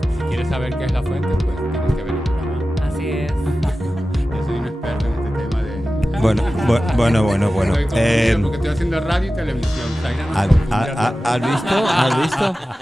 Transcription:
<<
  \new Staff \with { instrumentName = "Felt piano" } { \time 4/4 \key ees \minor \tempo 4 = 175 f'8 bes'8 f'8 bes'8 ees'8 bes'8 f'8 bes'8 | f'8 bes'8 ees'8 bes'8 f'8 bes'8 f'8 bes'8 | ees'8 bes'8 f'8 bes'8 f'8 ees''8 bes'8 r8 | f'8 bes'8 f'8 bes'8 ees'8 bes'8 f'8 bes'8 |
f'8 bes'8 ees'8 bes'8 f'8 bes'8 f'8 bes'8 | ees'8 bes'8 f'8 bes'8 f'8 bes'8 ees'8 bes'8 | f'8 bes'8 f'8 bes'8 ees'8 r8 ees''8 bes'8 | ees'8 r2. r8 |
r1 | }
  \new Staff \with { instrumentName = "Synth drone" } { \time 4/4 \key ees \minor << { ges'1~ | ges'1~ | ges'1 | f'1~ |
f'1~ | f'1~ | f'1 | <ees des' ges'>1~ |
<ees des' ges'>1 | } \\ { <ees des'>1~ | <ees des'>1~ | <ees des'>1~ | <ees des'>1~ |
<ees des'>1~ | <ees des'>1~ | <ees des'>1 | r1 |
r1 | } >> }
  \new Staff \with { instrumentName = "Detuned saw bass" } { \clef bass \time 4/4 \key ees \minor ees,4. des,4. ges,4 | ees,4. r8 ees,8 ees,4. | ees,4. ees,4 r8 ges,4 | des,4. r8 des,8 des,4. |
des,4. ces,4. f,4 | des,4. r8 des,8 des,4. | des,4. des,4. aes,,4 | ees,2. r4 |
r1 | }
  \new DrumStaff \with { instrumentName = "Drums" } \drummode { \time 4/4 <hh bd>16 hh16 hh8 hh8 hh16 hh16 hh8 <hh bd>16 hh16 hh8 hh8 | <hh bd>16 hh16 hh8 hh8 hh16 hh16 hh8 <hh bd>16 hh16 hh8 hh8 | <hh bd>16 hh16 hh8 hh8 <hh bd>16 hh16 hh8 <hh bd>16 hh16 hh8 hh8 | <hh bd>16 hh16 hh8 hh8 hh16 hh16 hh8 <hh bd>8 hh8 hh8 |
<hh bd>16 hh16 hh8 hh8 hh16 hh16 hh8 <hh bd>16 hh16 hh8 hh8 | <hh bd>16 hh16 hh8 hh8 hh16 hh16 hh8 bd8 hh8 hh8 | bd16 hh16 hh16 hh16 hh8 <hh bd>16 hh16 hh8 bd16 hh16 hh8 hh8 | <cymc bd>4 r4 r4 r4 |
r4 r4 r4 r4 | }
>>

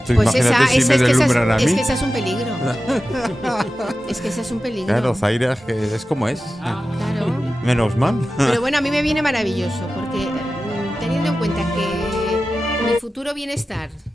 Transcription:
<<
  \new Staff \with { instrumentName = "Violin section" } { \time 3/4 \key c \phrygian \tempo 4 = 112 e''8 e''8 c''2 | \key f \major a''8 g''8 f''4 e''8 d''8 | c''2~ c''8 r8 | f''8 f''8 f''8 f''8 g''8 g''8 |
g''8 g''8 g''8 g''8 g''8 g''8 | a''8 a''8 a''8 a''8 e''8 e''8 | f''8 f''8 f''8 f''8 f''8 f''8 | d''8 d''8 d''8 d''8 d''8 d''8 | }
  \new Staff \with { instrumentName = "Violin section" } { \time 3/4 \key c \phrygian << { c''2 bes'4 | \key f \major c''4 d''4 d''4 | c''2 c''8 r8 | r4 c''4 d''4 |
c''4 e''4 d''8 c''8 | a'8 d''2~ d''8 | c''8 f''8 e''4 d''8 c''8 | d''8 c''8 d''8 e''8 f''4 | } \\ { g'2 f'4 | f'2 bes'4 | a'2 g'8 r8 | r2. |
r2. | r2. | r2. | r2. | } >> }
  \new Staff \with { instrumentName = "Viola section" } { \time 3/4 \key c \phrygian << { c'4 e'4 des'4 | \key f \major c'2 d'4 | f'2 e'8 r8 | r4 a'4 d'8 f'8 |
e'4. f'8 g'4 | r4 f'8 d'8 bes8 d'8 | c'4. d'8 e'4 | f'4 a'4 d''8 bes'8 | } \\ { g4 c'8 bes8 aes8 g8 | a4 a8 f8 g4 | a2 c'8 r8 | r2. |
r2. | r2. | r2. | r2. | } >> }
  \new Staff \with { instrumentName = "Cello section" } { \clef bass \time 3/4 \key c \phrygian f,4 e,4 f,4 | \key f \major a,2 bes,4 | c4 c8 f8 a8 g8 | r4 a4 d8 f8 |
e4. f8 g4 | r4 f8 d8 bes,8 d8 | c4. d8 e4 | f4 a4 d'8 bes8 | }
  \new Staff \with { instrumentName = "Double bass section" } { \clef bass \time 3/4 \key c \phrygian f,,4 e,,4 f,,4 | \key f \major a,,2 bes,,4 | c,2 c,8 r8 | f,,4 f,,4 f,,4 |
e,,4 e,,4 e,,4 | f,,4 f,,4 g,,4 | a,,4 a,,4 a,,4 | d,4 d,4 d,4 | }
>>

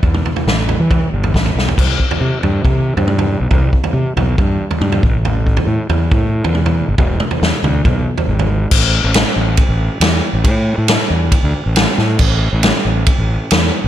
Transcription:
<<
  \new Staff \with { instrumentName = "Fingered electric bass" } { \clef bass \time 4/4 \key c \major \tempo 4 = 138 e,8 r8 a,,8. e8 r16 g,,8 a,,8 b,,8 | c,8 r8 c16 r16 g,8 c8. g,4 b,,16 | c,8 r8 c16 r16 b,,8 g,8 r8 g,8 a,,8~ | a,,4 a,16 r16 e,8 a,8. e,4 g,,16 |
e,,8 r8 e,16 r16 d,8 b,,8 r8 gis,,4 | a,,8. a,,8 r16 a,,8 r16 a,,8 r16 e,8 r16 a,,16 | a,8. a,8 r16 e,8 r16 d,16 r16 a,,8 r16 a,8 | a,,8. a,,8 r16 a,,8 r16 a,,8 r16 e,8 r16 a,,16 | }
  \new DrumStaff \with { instrumentName = "Drums" } \drummode { \time 4/4 <bd tomfh>16 toml16 tomfh16 tomfh16 sn8 tomfh8 <bd tomfh toml>8. tomfh16 <bd sn>16 tomfh16 sn16 tomfh16 | <cymc bd tomfh>8 bd16 tomfh16 r8 tomfh8 <bd tomfh>8. tomfh16 toml16 tomfh8. | <bd tomfh>8 bd16 tomfh16 r8 tomfh8 <bd tomfh>8. tomfh16 toml16 tomfh16 bd8 | tomfh8 bd16 tomfh16 r8 tomfh8 <bd tomfh>8. tomfh16 toml16 tomfh8. |
<bd tomfh>8 toml16 tomfh16 sn8 <tomfh toml>8 <bd tomfh>8. tomfh16 r16 tomfh8. | <cymc bd>4 <rb sn>4 <bd rb>4 <rb sn>4 | <bd rb>4 <rb sn>4 <bd rb>4 <rb sn>8 sn8 | <cymc bd>4 <rb sn>4 <bd rb>4 <rb sn>4 | }
>>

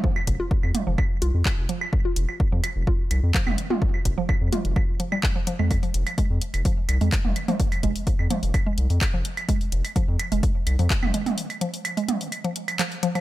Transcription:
<<
  \new Staff \with { instrumentName = "Synth arpeggio sound" } { \clef bass \time 4/4 \key f \minor \tempo 4 = 127 f16 r8 f'16 r8. f16 r8 f'16 r8. f16 r16 | r16 f'16 r8. f16 r8 f'16 r8. f16 r8 f'16 | r8. f16 r8 f'16 r8. f16 g16 r16 f16 f16 aes16 | r16 f16 r8 aes16 r8. f16 r8 aes16 r8. f16 |
r8 aes16 r8. f16 r8 aes16 r8. f16 r8 | aes16 r8. f16 r8 aes16 r8. f16 r8 aes16 r16 | r8 f16 r8 aes16 r8. f16 r8 f16 r16 f16 f16 | }
  \new Staff \with { instrumentName = "Analog synth bass" } { \clef bass \time 4/4 \key f \minor r8 f,,16 r8 f,16 r16 f,,16 r8 c,16 f,16 r16 f,,16 r8 | r8 f,,16 r8 f,16 r16 f,,16 r8 c,16 f,16 r16 f,,16 r8 | r8 f,,16 r8 f,16 r16 f,,16 r4. r16 f,16~ | f,16 r16 f,,16 r8 f,16 r16 f,,16 r8 c,16 f,16 r16 f,,16 r8 |
r8 f,,16 r8 f,16 r16 f,,16 r8 c,16 f,16 r16 f,,16 r8 | r8 f,,16 r8 f,16 r16 f,,16 r8 c,16 f,16 r16 f,,16 r8 | r1 | }
  \new DrumStaff \with { instrumentName = "Drums" } \drummode { \time 4/4 bd16 cl16 <hh bd>8 bd16 cl16 <hh toml>8 <cl bd>8 hh8 <hc cl bd>8 hh16 cl16 | bd8 hh16 cl16 bd8 <cl hh>8 bd8 <cl hh>8 <hc bd>16 <cl toml>16 hh16 toml16 | bd16 cl16 <hh bd>8 <cl bd>8 <hh toml>16 hh16 <cl bd>8 hh16 cl16 <hc bd>8 hh16 cl16 | <cl hh bd>16 hh16 hh16 <cl hh>16 <hh bd>8 hh16 <cl hh>16 <hh bd>8 <cl hh>16 hh16 <hc hh bd>16 toml16 <cl hh>16 <hh toml>16 |
<hh bd>16 <cl hh>16 <hh bd>16 hh16 <hh bd>16 cl16 <hh toml>16 hh16 <cl hh bd>8 hh16 hh16 <hc cl hh bd>8 hh16 <cl hh>16 | <hh bd>16 hh16 hh16 <cl hh>16 <hh bd>8 <cl hh>16 hh16 <hh bd>8 <cl hh>16 hh16 <hc hh bd>16 <cl toml>16 hh16 <hh toml>16 | hh16 <cl hh>16 hh16 hh16 <cl hh>16 hh16 <hh toml>16 hh16 <cl hh>16 hh16 hh16 <cl hh>16 <hc hh>16 hh16 hh16 <cl hh>16 | }
>>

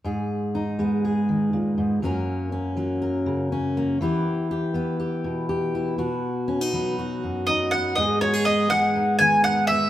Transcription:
<<
  \new Staff \with { instrumentName = "Mandolin" } { \time 4/4 \key gis \minor \tempo 4 = 121 r1 | r1 | r1 | r2. dis''8 fis''8 |
dis''8 cis''8 dis''8 fis''4 gis''8 fis''8 e''8 | }
  \new Staff \with { instrumentName = "Steel-string acoustic guitar" } { \time 4/4 \key gis \minor << { gis'4 dis'8 b8 gis'2 | <fis ais cis' ais'>4 cis'8 ais8 ais'4 cis'8 ais8 | <b e' g'>4 g'8 e'8 g'4 g'8 e'8 | fis'4 cis'16 dis'16 b8 fis'4 dis'8 b8 |
<gis b dis' gis'>8 fis'16 gis'16 b8 gis'8 dis'8 b8 dis'8 b8 | } \\ { gis,4. gis4 dis8 ais,8 gis,8 | fis,4. fis4 cis4. | e4. b4 b,4. | b,4. fis4 fis,4. |
gis,4. gis4 dis4. | } >> }
>>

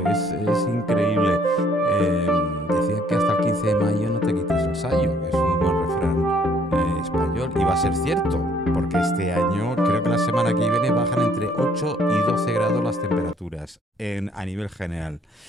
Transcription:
<<
  \new Staff \with { instrumentName = "Analog synth lead" } { \time 4/4 \key d \minor \tempo 4 = 108 f''16 r8 c''16 r8 d''8 d''8 c''16 r16 d''8. r16 | d''16 r8 c''16 r8 d''8. r16 c''16 r4 r16 | e''16 r8 c''16 r8 c''8 a'8 g'16 r16 g'8. r16 | c''16 r8 a'16 r8 g'8. r16 g'16 r4 r16 |
f''16 r8 c''16 r8 d''8 d''8 c''16 r16 d''8. r16 | d''16 r8 c''16 r8 d''8. r16 c''16 r4 r16 | }
  \new Staff \with { instrumentName = "Synth pluck" } { \time 4/4 \key d \minor <f d' a'>16 r8 <f d' g'>16 r8 <f d' a'>16 r16 <f d' a'>16 r8 <f d' a'>16 r8 <f d' a'>16 r16 | <f d' a'>16 r8 <f d' a'>16 r8 <f d' b'>16 r16 <f d' a'>16 r8 <f d' a'>16 r8 <f d' a'>16 r16 | <d, e c' g'>16 r8 <d, e c' g'>16 r8 <d, e c' g'>16 r16 <d, e c' g'>16 r8 <d, e c' g'>16 r8 <d, e c' g'>16 r16 | <d, e c' d'>16 r8 <d, e c' g'>16 r8 <d, e c' g'>16 r16 <d, e c' g'>16 r8 <d, e c' a'>16 r8 <d, e c' g'>16 r16 |
<f d' a'>16 r8 <f d' a'>16 r8 <f d' b'>16 r16 <f d' a'>16 r8 <f d' a'>16 r8 <f d' a'>16 r16 | <f d' e'>16 r8 <f d' a'>16 r8 <f d' a'>16 r16 <f d' g'>16 r8 <f d' c''>16 r8 <f d' a'>16 r16 | }
>>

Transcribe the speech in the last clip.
Es, increíble. Em, decía que hasta el 15 de mayo no te quites el sayo, que es un buen refrán eh, español. Y va a ser cierto, porque este año, creo que la semana que viene, bajan entre 8 y 12 grados las temperaturas en, a nivel general.